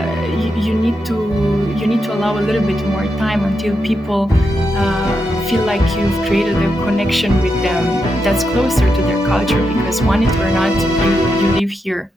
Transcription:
0.00 1.27 E2 medium
0.00 1.15 G3 soft
0.00 1.27 G3 soft
0.00 1.15 F#4 soft
0.00 1.28 F#4 soft
0.00 1.27 B4 soft
1.32 1.78 D2 soft
1.32 4.08 D2 medium
1.32 4.03 A3 soft
1.32 4.08 A3 soft
1.32 4.03 F#4 soft
1.32 4.08 F#4 soft
1.32 4.07 D5 soft
1.32 taiko medium
4.29 4.38 E1 soft
4.29 4.39 E2 medium
4.29 5.02 E2 medium
4.29 4.55 E3 soft
4.29 7.25 G3 medium
4.29 7.25 E4 soft
4.29 5.01 G4 medium
4.29 7.24 B4 soft
4.29 5.02 G5 medium
4.29 taiko medium
4.29 impact soft
4.56 4.64 E1 soft
4.56 4.64 E2 soft
4.56 4.64 F#3 soft
4.81 4.89 E1 soft
4.81 4.89 E2 soft
4.81 4.89 G3 soft
5.04 5.13 E1 soft
5.04 5.14 E2 medium
5.04 5.29 E3 medium
5.04 5.80 F#4 medium
5.04 5.79 F#5 medium
5.30 5.38 E1 soft
5.30 5.39 E2 soft
5.30 5.38 F#3 soft
5.55 5.63 E1 soft
5.55 5.63 E2 soft
5.55 5.63 G3 soft
5.79 5.89 E1 soft
5.79 5.87 E2 medium
5.79 6.03 E3 soft
5.79 6.52 E4 medium
5.79 6.53 E5 medium
5.79 taiko medium
6.04 6.12 E1 soft
6.04 6.12 E2 soft
6.04 6.13 F#3 soft
6.29 6.37 E1 soft
6.29 6.38 E2 soft
6.29 6.37 G3 soft
6.54 6.62 E1 medium
6.54 6.62 E2 medium
6.54 6.78 E3 medium
6.54 7.28 B3 medium
6.54 7.30 B4 medium
6.79 6.87 E1 soft
6.79 6.87 E2 soft
6.79 6.87 F#3 soft
7.04 7.13 E1 soft
7.04 7.13 E2 soft
7.04 7.12 G3 soft
7.28 7.37 B1 medium
7.28 7.38 B2 medium
7.28 7.53 D3 medium
7.28 10.21 D4 soft
7.28 10.22 D4 medium
7.28 8.01 F#4 medium
7.28 10.22 B4 soft
7.28 8.04 F#5 medium
7.28 taiko medium
7.32 10.23 F#3 medium
7.54 7.62 B1 soft
7.54 7.63 B2 soft
7.54 7.62 F#3 soft
7.79 7.87 B1 soft
7.79 7.87 B2 soft
7.79 7.88 A3 soft
8.04 8.12 B1 medium
8.04 8.13 B2 medium
8.04 8.26 D3 medium
8.04 8.76 E4 medium
8.04 8.76 E5 medium
8.28 8.36 B1 soft
8.28 8.38 B2 medium
8.28 8.36 F#3 medium
8.52 8.60 B1 soft
8.52 8.61 B2 medium
8.52 8.60 A3 medium
8.77 8.85 B1 medium
8.77 8.86 B2 medium
8.77 9.00 D3 medium
8.77 9.51 D4 medium
8.77 9.49 D5 medium
8.77 taiko medium
9.01 9.10 B1 soft
9.01 9.11 B2 medium
9.01 9.09 F#3 soft
9.25 9.35 B1 medium
9.25 9.34 B2 medium
9.25 9.33 A3 soft
9.49 9.59 B1 medium
9.49 9.60 B2 medium
9.49 9.73 D3 medium
9.49 10.24 A3 medium
9.49 10.26 A4 medium
9.49 taiko high medium
9.75 9.84 B1 soft
9.75 9.84 B2 medium
9.75 9.83 F#3 medium
9.75 taiko high medium
10.00 10.08 B1 medium
10.00 10.08 B2 medium
10.00 10.09 A3 medium
10.00 taiko low medium
10.25 10.33 E1 medium
10.25 10.34 E2 medium
10.25 10.49 E3 medium
10.25 11.60 F#3 medium
10.25 11.60 B3 medium
10.25 11.60 E4 medium
10.25 11.60 F#4 medium
10.25 11.60 B4 medium
10.25 11.60 E5 medium
10.25 taiko medium
10.50 10.58 E1 soft
10.50 10.58 E2 medium
10.50 10.59 F#3 medium
10.74 10.82 E1 medium
10.74 10.83 E2 medium
10.74 10.84 G3 medium
10.99 11.07 E1 medium
10.99 11.07 E2 medium
10.99 11.22 E3 medium
11.23 11.31 E1 medium
11.23 11.31 E2 medium
11.23 11.32 F#3 medium
11.47 11.55 E1 medium
11.47 11.56 E2 medium
11.47 11.57 G3 medium

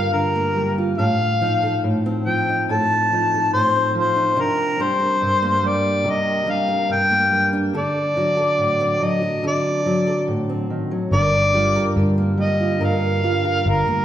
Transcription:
0.00 0.98 G2 medium
0.00 0.13 D3 soft
0.00 0.55 G3 soft
0.00 0.34 A#3 soft
0.00 0.78 F4 soft
0.00 0.94 A#4 soft
0.00 0.13 F5 medium
0.13 0.94 D3 soft
0.13 0.73 A#4 medium
0.35 0.99 A#3 soft
0.56 0.94 G3 soft
0.78 1.41 F4 soft
0.98 1.83 A2 medium
0.98 1.62 A4 soft
0.98 1.79 F5 medium
1.41 2.26 F3 soft
1.41 2.49 D#4 soft
1.63 2.68 A4 medium
1.84 2.68 A2 soft
2.06 3.75 C4 soft
2.26 3.10 F3 soft
2.26 2.65 G5 medium
2.49 3.11 D#4 soft
2.69 3.52 A2 medium
2.69 3.32 A4 soft
2.69 3.50 A5 medium
3.12 3.94 F3 soft
3.12 4.15 D#4 soft
3.34 4.33 A4 soft
3.53 4.32 A2 soft
3.53 3.92 C5 medium
3.76 4.40 C4 soft
3.95 4.79 F3 soft
3.95 4.42 C5 medium
4.16 4.32 D#4 soft
4.36 5.21 C3 medium
4.36 4.80 D4 medium
4.41 4.83 A#4 medium
4.79 5.61 G3 soft
4.79 6.07 D4 soft
4.79 5.69 C5 medium
5.00 6.04 A#4 soft
5.21 6.06 G2 soft
5.42 7.09 A#3 soft
5.62 6.45 G3 soft
5.67 6.11 D5 medium
6.04 6.89 C3 medium
6.04 6.67 A#4 soft
6.10 6.52 D#5 medium
6.46 7.30 G3 soft
6.46 7.53 D4 soft
6.51 6.91 F5 medium
6.68 7.69 A#4 soft
6.89 7.74 G2 soft
6.89 7.50 G5 medium
7.10 7.74 A#3 soft
7.31 7.69 G3 soft
7.53 8.17 D4 soft
7.73 9.42 D3 medium
7.73 8.36 A4 medium
7.78 9.05 D5 medium
8.16 8.99 F#3 soft
8.16 9.21 F#4 soft
8.37 9.43 A4 soft
8.58 9.43 A2 soft
8.81 10.48 C4 soft
9.00 9.84 F#3 soft
9.00 9.45 D#5 medium
9.22 9.85 F#4 soft
9.43 10.70 D3 medium
9.43 10.06 A4 soft
9.47 10.26 D5 medium
9.86 10.90 F#3 soft
9.86 11.08 F#4 soft
10.07 11.08 A4 soft
10.28 11.07 A2 soft
10.49 11.08 C4 soft
10.70 10.92 D#3 soft
10.91 11.13 F#3 soft
11.11 11.77 G1 medium
11.11 12.79 G2 medium
11.11 11.75 A#4 medium
11.11 11.94 D5 medium
11.54 12.37 G3 soft
11.54 12.60 F4 soft
11.76 12.79 A#4 soft
11.96 13.26 G2 medium
11.96 13.65 D3 soft
12.18 13.87 A#3 soft
12.38 13.22 G3 soft
12.38 12.86 D#5 medium
12.60 13.22 F4 soft
12.80 14.05 G2 medium
12.80 13.44 A#4 soft
12.80 13.71 F5 medium
13.23 14.05 G3 soft
13.23 14.05 F4 soft
13.45 14.05 A#4 soft
13.66 13.82 G1 medium
13.66 14.05 D3 soft
13.66 14.05 A#4 medium
13.88 14.05 A#3 soft

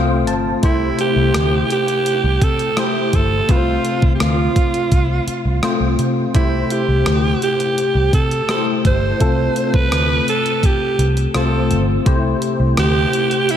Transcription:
0.00 0.27 C2 medium
0.00 0.42 A3 medium
0.00 0.42 C4 medium
0.00 0.42 F4 medium
0.00 0.43 C5 medium
0.00 0.25 F5 medium
0.27 0.54 G1 medium
0.27 0.61 A5 medium
0.27 closed hi-hat medium
0.62 0.90 C2 loud
0.62 1.66 C3 medium
0.62 1.64 A3 medium
0.62 1.64 E4 medium
0.62 0.97 E4 medium
0.62 1.65 G4 medium
0.62 1.65 C5 medium
0.62 kick medium
0.62 closed hi-hat medium
0.99 1.67 G4 loud
0.99 closed hi-hat medium
1.16 1.30 C2 medium
1.34 1.61 D2 medium
1.34 cross-stick loud
1.34 closed hi-hat medium
1.70 2.45 G4 loud
1.70 closed hi-hat medium
1.88 closed hi-hat medium
2.06 closed hi-hat medium
2.24 2.37 C2 medium
2.41 2.68 C3 medium
2.41 2.81 A4 medium
2.41 kick medium
2.41 closed hi-hat medium
2.59 closed hi-hat soft
2.77 3.28 A3 medium
2.77 3.28 E4 medium
2.77 3.28 G4 medium
2.77 3.17 G4 loud
2.77 3.28 C5 medium
2.77 cross-stick loud
2.77 closed hi-hat medium
3.13 3.40 G1 medium
3.13 3.52 A4 medium
3.13 kick medium
3.13 closed hi-hat medium
3.48 3.76 C2 medium
3.48 4.52 C3 medium
3.48 4.50 A3 medium
3.48 4.50 C4 medium
3.48 4.50 F4 medium
3.48 4.14 F4 medium
3.48 3.56 B4 medium
3.48 kick medium
3.48 closed hi-hat medium
3.56 4.54 C5 medium
3.85 closed hi-hat medium
4.02 4.16 C2 medium
4.02 kick medium
4.15 4.23 G4 medium
4.20 4.47 D2 medium
4.20 5.64 F4 medium
4.20 cross-stick loud
4.20 closed hi-hat medium
4.56 kick medium
4.56 closed hi-hat medium
4.74 closed hi-hat soft
4.91 5.18 C2 medium
4.91 kick medium
4.91 closed hi-hat medium
5.27 muted picked electric bass stroke soft
5.27 closed hi-hat medium
5.45 5.59 C2 medium
5.63 6.14 A3 medium
5.63 6.14 C4 medium
5.63 6.14 F4 medium
5.63 6.14 C5 medium
5.63 cross-stick loud
5.63 closed hi-hat medium
5.80 5.94 C2 medium
5.99 6.26 C3 medium
5.99 closed hi-hat medium
6.34 6.62 C2 medium
6.34 7.38 C3 medium
6.34 7.36 A3 medium
6.34 7.36 E4 medium
6.34 6.73 E4 medium
6.34 7.36 G4 medium
6.34 7.36 C5 medium
6.34 kick medium
6.34 closed hi-hat medium
6.70 7.42 G4 medium
6.70 closed hi-hat medium
6.88 7.02 C2 medium
7.06 7.33 D2 medium
7.06 cross-stick loud
7.06 closed hi-hat medium
7.42 8.10 G4 loud
7.42 closed hi-hat medium
7.60 closed hi-hat medium
7.78 closed hi-hat medium
7.95 8.08 C2 medium
8.13 8.40 C3 medium
8.13 8.47 A4 medium
8.13 kick medium
8.13 closed hi-hat medium
8.31 closed hi-hat soft
8.48 8.99 A3 medium
8.48 8.99 E4 medium
8.48 9.00 G4 medium
8.48 8.66 A4 medium
8.48 9.00 C5 medium
8.48 cross-stick loud
8.48 closed hi-hat medium
8.85 9.12 G1 medium
8.85 9.77 C5 medium
8.85 kick medium
8.85 closed hi-hat medium
9.20 9.47 C2 medium
9.20 10.23 C3 medium
9.20 10.21 A3 medium
9.20 10.21 C4 medium
9.20 10.22 F4 medium
9.20 10.22 A4 medium
9.20 kick medium
9.20 closed hi-hat medium
9.56 closed hi-hat medium
9.74 9.92 C2 medium
9.74 10.28 B4 loud
9.74 kick medium
9.92 10.18 D2 medium
9.92 cross-stick loud
9.92 closed hi-hat medium
10.28 10.67 A4 medium
10.28 closed hi-hat medium
10.46 closed hi-hat soft
10.63 11.09 G4 medium
10.63 kick medium
10.63 closed hi-hat medium
10.99 11.25 C2 medium
10.99 closed hi-hat medium
11.17 closed hi-hat soft
11.34 11.72 C2 medium
11.34 11.85 A3 medium
11.34 11.85 C4 medium
11.34 11.85 F4 medium
11.34 11.85 A4 medium
11.34 11.86 C5 medium
11.34 cross-stick loud
11.34 closed hi-hat medium
11.70 11.97 G1 medium
11.70 closed hi-hat medium
12.06 12.33 C2 medium
12.06 13.09 C3 medium
12.06 13.07 A3 medium
12.06 13.07 E4 medium
12.06 13.08 G4 medium
12.06 13.08 C5 medium
12.06 kick medium
12.06 closed hi-hat medium
12.42 closed hi-hat medium
12.60 12.73 C2 medium
12.77 13.04 D2 medium
12.77 13.52 G4 loud
12.77 cross-stick loud
12.77 closed hi-hat medium
13.13 closed hi-hat medium
13.31 closed hi-hat medium
13.49 13.56 E4 loud
13.49 closed hi-hat medium

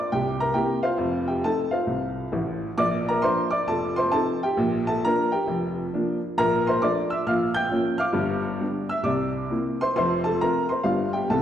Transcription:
0.00 0.10 D6 medium
0.12 0.49 C2 medium
0.12 0.49 C3 medium
0.12 0.38 G4 medium
0.12 0.39 G5 medium
0.40 0.55 A#4 soft
0.40 0.55 A#5 medium
0.54 0.79 A#3 soft
0.54 0.79 C4 soft
0.54 0.79 E4 soft
0.54 0.81 G4 medium
0.54 0.83 G5 medium
0.83 1.25 F4 medium
0.83 1.25 C5 medium
0.83 1.28 F5 medium
0.97 1.36 F1 medium
0.97 1.36 F2 medium
1.28 1.43 G4 soft
1.28 1.44 G5 medium
1.44 1.69 A3 soft
1.44 1.69 C4 soft
1.44 1.69 D#4 soft
1.44 1.71 A4 medium
1.44 1.73 A5 medium
1.71 2.58 F4 soft
1.71 2.58 C5 soft
1.71 2.61 F5 medium
1.87 2.25 C2 soft
1.87 2.26 C3 soft
2.32 2.69 A1 medium
2.32 2.68 A2 medium
2.78 3.16 A#1 medium
2.78 3.16 A#2 medium
2.78 3.05 D5 medium
2.78 3.06 D6 loud
3.08 3.23 A#4 medium
3.08 3.24 A#5 medium
3.22 3.47 F3 soft
3.22 3.48 A#3 soft
3.22 3.48 D4 soft
3.22 3.50 C5 medium
3.22 3.51 C6 medium
3.50 3.67 D5 medium
3.50 3.67 D6 medium
3.67 4.05 F1 medium
3.67 4.06 F2 medium
3.67 3.95 A4 medium
3.67 3.96 A5 medium
3.96 4.12 C5 medium
3.96 4.12 C6 medium
4.12 4.37 F3 soft
4.12 4.37 C4 soft
4.12 4.37 D#4 soft
4.12 4.40 A4 medium
4.12 4.41 A5 medium
4.43 4.85 G4 medium
4.43 4.87 G5 medium
4.57 4.95 A#1 medium
4.57 4.96 A#2 medium
4.87 5.02 A4 medium
4.87 5.03 A5 medium
5.05 5.28 F3 soft
5.05 5.29 A#3 soft
5.05 5.29 D4 soft
5.05 5.31 A#4 medium
5.05 5.32 A#5 medium
5.32 6.18 G4 medium
5.32 6.21 G5 medium
5.47 5.85 F1 medium
5.47 5.85 F2 medium
5.93 6.18 F3 soft
5.93 6.18 A#3 soft
5.93 6.18 D4 medium
6.38 6.75 A#1 medium
6.38 6.76 A#2 medium
6.38 6.65 A#4 medium
6.38 6.66 A#5 loud
6.67 6.82 C5 medium
6.67 6.82 C6 medium
6.82 7.06 F3 soft
6.82 7.07 A3 soft
6.82 7.07 D4 soft
6.82 7.09 D5 medium
6.82 7.10 D6 medium
7.10 7.26 E5 medium
7.10 7.26 E6 medium
7.26 7.64 A#1 medium
7.26 7.64 A#2 medium
7.26 7.54 F5 medium
7.26 7.55 F6 medium
7.54 7.97 G5 medium
7.54 8.00 G6 medium
7.71 7.96 F3 soft
7.71 7.96 A#3 soft
7.71 7.96 C#4 soft
7.98 8.85 F5 medium
7.98 8.86 D6 medium
7.98 8.89 F6 medium
8.13 8.53 G1 medium
8.13 8.52 G2 medium
8.61 8.85 G3 soft
8.61 8.86 B3 soft
8.61 8.86 D4 soft
8.89 9.05 E5 medium
8.89 9.06 E6 medium
9.03 9.42 C2 soft
9.03 9.43 C3 medium
9.03 9.75 D5 soft
9.03 9.78 D6 medium
9.50 9.75 A#3 soft
9.50 9.75 C4 soft
9.50 9.76 E4 soft
9.81 9.96 C5 medium
9.81 9.95 C6 medium
9.96 10.34 F1 medium
9.96 10.34 F2 medium
9.96 10.23 C5 medium
9.96 10.24 C6 medium
10.24 10.40 A4 medium
10.24 10.40 A5 medium
10.41 10.66 A3 soft
10.41 10.66 C4 soft
10.41 10.66 F4 soft
10.41 10.68 A#4 medium
10.41 10.70 A#5 medium
10.69 10.85 C5 soft
10.69 10.85 C6 medium
10.83 11.23 G1 soft
10.83 11.23 G2 medium
10.83 11.09 G3 soft
10.83 11.09 B3 soft
10.83 11.10 D4 soft
10.83 11.12 F4 medium
10.83 11.13 F5 medium
11.13 11.29 G4 soft
11.13 11.30 G5 medium
11.30 11.41 C2 soft
11.30 11.41 C3 medium
11.30 11.41 E3 soft
11.30 11.41 A#3 soft
11.30 11.41 C4 soft
11.30 11.41 A4 medium
11.30 11.41 A5 medium

